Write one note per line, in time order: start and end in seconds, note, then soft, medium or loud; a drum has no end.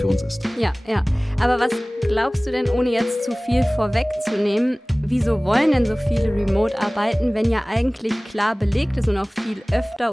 0.10 0.40 A1 medium
0.10 0.41 C#5 medium
0.10 kick medium
0.10 closed hi-hat medium
0.43 snare loud
0.43 closed hi-hat medium
0.63 kick medium
0.75 closed hi-hat medium
0.96 1.06 G1 medium
0.96 kick medium
1.07 1.36 G#1 loud
1.07 kick loud
1.07 closed hi-hat medium
1.38 1.61 G#4 medium
1.38 kick medium
1.38 closed hi-hat medium
1.59 1.99 A#4 medium
1.59 closed hi-hat soft
1.70 snare loud
1.70 closed hi-hat medium
2.02 2.62 G#4 medium
2.02 kick medium
2.02 closed hi-hat medium
2.34 kick medium
2.34 closed hi-hat medium
2.65 3.20 B4 medium
2.65 kick medium
2.65 closed hi-hat medium
2.99 snare loud
2.99 closed hi-hat medium
3.20 3.30 C#5 medium
3.30 3.60 F5 loud
3.30 closed hi-hat medium
3.51 3.61 G#1 medium
3.51 kick medium
3.62 3.91 A1 loud
3.62 4.54 D#5 medium
3.62 kick loud
3.62 closed hi-hat medium
3.93 kick medium
3.93 closed hi-hat medium
4.13 closed hi-hat soft
4.25 snare loud
4.25 closed hi-hat medium
4.57 closed hi-hat medium
4.89 5.19 D2 loud
4.89 kick medium
4.89 closed hi-hat medium
5.21 5.51 D2 loud
5.21 5.55 D5 medium
5.21 kick medium
5.21 closed hi-hat medium
5.54 5.84 C5 medium
5.54 snare loud
5.54 closed hi-hat medium
5.74 5.87 C2 medium
5.74 kick medium
5.85 6.15 F#1 medium
5.85 6.18 D5 loud
5.85 closed hi-hat medium
6.07 kick medium
6.16 6.47 G1 loud
6.16 6.39 A#4 medium
6.16 kick loud
6.16 closed hi-hat medium
6.39 6.44 D5 medium
6.48 6.71 C#5 medium
6.48 kick medium
6.48 closed hi-hat medium
6.68 6.82 C5 medium
6.68 closed hi-hat soft
6.81 7.41 D5 medium
6.81 snare medium
6.81 closed hi-hat medium
7.12 kick medium
7.12 closed hi-hat medium
7.44 kick medium
7.44 closed hi-hat medium
7.76 kick medium
7.76 closed hi-hat medium
8.09 snare loud
8.09 closed hi-hat medium
8.41 closed hi-hat medium
8.62 8.72 B1 medium
8.62 kick medium
8.72 9.02 C2 loud
8.72 kick loud
8.72 closed hi-hat medium
9.04 kick medium
9.04 closed hi-hat medium
9.24 closed hi-hat medium
9.36 snare loud
9.36 closed hi-hat loud
9.68 9.92 E5 medium
9.68 kick loud
9.68 closed hi-hat medium
9.92 9.96 F5 medium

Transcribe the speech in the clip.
für uns ist. Ja, ja. Aber was glaubst du denn, ohne jetzt zu viel vorwegzunehmen, wieso wollen denn so viele Remote arbeiten, wenn ja eigentlich klar belegt ist und auch viel öfter